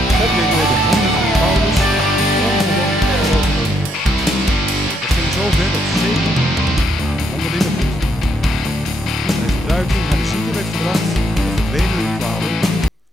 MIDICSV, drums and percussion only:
0, 0, Header, 1, 2, 480
1, 0, Start_track
1, 0, Tempo, 416956
1, 130, Time_signature, 4, 2, 24, 8
1, 14827, End_track
2, 0, Start_track
2, 0, Title_t, "Drums"
2, 111, Note_on_c, 9, 46, 61
2, 117, Note_on_c, 9, 36, 117
2, 226, Note_off_c, 9, 46, 0
2, 233, Note_off_c, 9, 36, 0
2, 588, Note_on_c, 9, 46, 64
2, 703, Note_off_c, 9, 46, 0
2, 1062, Note_on_c, 9, 46, 66
2, 1068, Note_on_c, 9, 38, 116
2, 1177, Note_off_c, 9, 46, 0
2, 1183, Note_off_c, 9, 38, 0
2, 1554, Note_on_c, 9, 46, 66
2, 1555, Note_on_c, 9, 36, 88
2, 1669, Note_off_c, 9, 46, 0
2, 1670, Note_off_c, 9, 36, 0
2, 1796, Note_on_c, 9, 36, 84
2, 1911, Note_off_c, 9, 36, 0
2, 2029, Note_on_c, 9, 46, 62
2, 2036, Note_on_c, 9, 36, 115
2, 2144, Note_off_c, 9, 46, 0
2, 2151, Note_off_c, 9, 36, 0
2, 2510, Note_on_c, 9, 46, 66
2, 2625, Note_off_c, 9, 46, 0
2, 2992, Note_on_c, 9, 46, 64
2, 2997, Note_on_c, 9, 38, 111
2, 3107, Note_off_c, 9, 46, 0
2, 3113, Note_off_c, 9, 38, 0
2, 3473, Note_on_c, 9, 46, 64
2, 3477, Note_on_c, 9, 36, 87
2, 3588, Note_off_c, 9, 46, 0
2, 3592, Note_off_c, 9, 36, 0
2, 3715, Note_on_c, 9, 38, 62
2, 3831, Note_off_c, 9, 38, 0
2, 3836, Note_on_c, 9, 36, 89
2, 3948, Note_on_c, 9, 49, 73
2, 3951, Note_off_c, 9, 36, 0
2, 3954, Note_on_c, 9, 36, 103
2, 4063, Note_off_c, 9, 49, 0
2, 4070, Note_off_c, 9, 36, 0
2, 4201, Note_on_c, 9, 49, 57
2, 4316, Note_off_c, 9, 49, 0
2, 4434, Note_on_c, 9, 49, 73
2, 4549, Note_off_c, 9, 49, 0
2, 4672, Note_on_c, 9, 49, 51
2, 4676, Note_on_c, 9, 36, 91
2, 4787, Note_off_c, 9, 49, 0
2, 4791, Note_off_c, 9, 36, 0
2, 4804, Note_on_c, 9, 38, 32
2, 4911, Note_on_c, 9, 49, 76
2, 4917, Note_off_c, 9, 38, 0
2, 4917, Note_on_c, 9, 38, 109
2, 5026, Note_off_c, 9, 49, 0
2, 5032, Note_off_c, 9, 38, 0
2, 5151, Note_on_c, 9, 49, 58
2, 5156, Note_on_c, 9, 36, 110
2, 5266, Note_off_c, 9, 49, 0
2, 5271, Note_off_c, 9, 36, 0
2, 5390, Note_on_c, 9, 49, 80
2, 5505, Note_off_c, 9, 49, 0
2, 5645, Note_on_c, 9, 49, 58
2, 5760, Note_off_c, 9, 49, 0
2, 5882, Note_on_c, 9, 36, 107
2, 5885, Note_on_c, 9, 49, 82
2, 5997, Note_off_c, 9, 36, 0
2, 6000, Note_off_c, 9, 49, 0
2, 6132, Note_on_c, 9, 49, 59
2, 6247, Note_off_c, 9, 49, 0
2, 6366, Note_on_c, 9, 36, 106
2, 6372, Note_on_c, 9, 49, 76
2, 6482, Note_off_c, 9, 36, 0
2, 6487, Note_off_c, 9, 49, 0
2, 6613, Note_on_c, 9, 49, 56
2, 6729, Note_off_c, 9, 49, 0
2, 6862, Note_on_c, 9, 38, 59
2, 6977, Note_off_c, 9, 38, 0
2, 7092, Note_on_c, 9, 48, 76
2, 7206, Note_off_c, 9, 48, 0
2, 7206, Note_on_c, 9, 48, 68
2, 7321, Note_off_c, 9, 48, 0
2, 7327, Note_on_c, 9, 47, 82
2, 7442, Note_off_c, 9, 47, 0
2, 7566, Note_on_c, 9, 43, 84
2, 7678, Note_off_c, 9, 43, 0
2, 7678, Note_on_c, 9, 43, 80
2, 7793, Note_off_c, 9, 43, 0
2, 7804, Note_on_c, 9, 36, 98
2, 7810, Note_on_c, 9, 46, 59
2, 7919, Note_off_c, 9, 36, 0
2, 7926, Note_off_c, 9, 46, 0
2, 8050, Note_on_c, 9, 46, 45
2, 8165, Note_off_c, 9, 46, 0
2, 8283, Note_on_c, 9, 46, 61
2, 8398, Note_off_c, 9, 46, 0
2, 8532, Note_on_c, 9, 46, 45
2, 8647, Note_off_c, 9, 46, 0
2, 8753, Note_on_c, 9, 46, 65
2, 8759, Note_on_c, 9, 38, 107
2, 8868, Note_off_c, 9, 46, 0
2, 8874, Note_off_c, 9, 38, 0
2, 8999, Note_on_c, 9, 36, 83
2, 8999, Note_on_c, 9, 46, 49
2, 9114, Note_off_c, 9, 36, 0
2, 9114, Note_off_c, 9, 46, 0
2, 9234, Note_on_c, 9, 46, 61
2, 9238, Note_on_c, 9, 36, 79
2, 9349, Note_off_c, 9, 46, 0
2, 9353, Note_off_c, 9, 36, 0
2, 9475, Note_on_c, 9, 46, 45
2, 9478, Note_on_c, 9, 36, 74
2, 9590, Note_off_c, 9, 46, 0
2, 9593, Note_off_c, 9, 36, 0
2, 9711, Note_on_c, 9, 46, 65
2, 9716, Note_on_c, 9, 36, 97
2, 9826, Note_off_c, 9, 46, 0
2, 9832, Note_off_c, 9, 36, 0
2, 9956, Note_on_c, 9, 46, 51
2, 10072, Note_off_c, 9, 46, 0
2, 10198, Note_on_c, 9, 46, 62
2, 10313, Note_off_c, 9, 46, 0
2, 10455, Note_on_c, 9, 46, 45
2, 10570, Note_off_c, 9, 46, 0
2, 10691, Note_on_c, 9, 46, 61
2, 10697, Note_on_c, 9, 38, 98
2, 10806, Note_off_c, 9, 46, 0
2, 10812, Note_off_c, 9, 38, 0
2, 10923, Note_on_c, 9, 36, 83
2, 10933, Note_on_c, 9, 46, 49
2, 11039, Note_off_c, 9, 36, 0
2, 11048, Note_off_c, 9, 46, 0
2, 11162, Note_on_c, 9, 46, 58
2, 11164, Note_on_c, 9, 36, 83
2, 11277, Note_off_c, 9, 46, 0
2, 11279, Note_off_c, 9, 36, 0
2, 11404, Note_on_c, 9, 36, 74
2, 11407, Note_on_c, 9, 46, 43
2, 11413, Note_on_c, 9, 38, 31
2, 11519, Note_off_c, 9, 36, 0
2, 11522, Note_off_c, 9, 46, 0
2, 11528, Note_off_c, 9, 38, 0
2, 11647, Note_on_c, 9, 36, 104
2, 11650, Note_on_c, 9, 46, 62
2, 11762, Note_off_c, 9, 36, 0
2, 11765, Note_off_c, 9, 46, 0
2, 11896, Note_on_c, 9, 46, 48
2, 12011, Note_off_c, 9, 46, 0
2, 12134, Note_on_c, 9, 46, 57
2, 12249, Note_off_c, 9, 46, 0
2, 12363, Note_on_c, 9, 46, 43
2, 12478, Note_off_c, 9, 46, 0
2, 12598, Note_on_c, 9, 46, 63
2, 12604, Note_on_c, 9, 38, 99
2, 12713, Note_off_c, 9, 46, 0
2, 12719, Note_off_c, 9, 38, 0
2, 12847, Note_on_c, 9, 46, 50
2, 12848, Note_on_c, 9, 36, 82
2, 12962, Note_off_c, 9, 46, 0
2, 12963, Note_off_c, 9, 36, 0
2, 13084, Note_on_c, 9, 46, 68
2, 13088, Note_on_c, 9, 36, 82
2, 13199, Note_off_c, 9, 46, 0
2, 13204, Note_off_c, 9, 36, 0
2, 13327, Note_on_c, 9, 46, 47
2, 13329, Note_on_c, 9, 36, 77
2, 13442, Note_off_c, 9, 46, 0
2, 13444, Note_off_c, 9, 36, 0
2, 13569, Note_on_c, 9, 46, 64
2, 13571, Note_on_c, 9, 36, 100
2, 13684, Note_off_c, 9, 46, 0
2, 13686, Note_off_c, 9, 36, 0
2, 13818, Note_on_c, 9, 46, 46
2, 13933, Note_off_c, 9, 46, 0
2, 14058, Note_on_c, 9, 46, 65
2, 14173, Note_off_c, 9, 46, 0
2, 14299, Note_on_c, 9, 46, 46
2, 14414, Note_off_c, 9, 46, 0
2, 14538, Note_on_c, 9, 46, 61
2, 14543, Note_on_c, 9, 38, 99
2, 14653, Note_off_c, 9, 46, 0
2, 14658, Note_off_c, 9, 38, 0
2, 14777, Note_on_c, 9, 36, 87
2, 14781, Note_on_c, 9, 46, 49
2, 14827, Note_off_c, 9, 36, 0
2, 14827, Note_off_c, 9, 46, 0
2, 14827, End_track
0, 0, End_of_file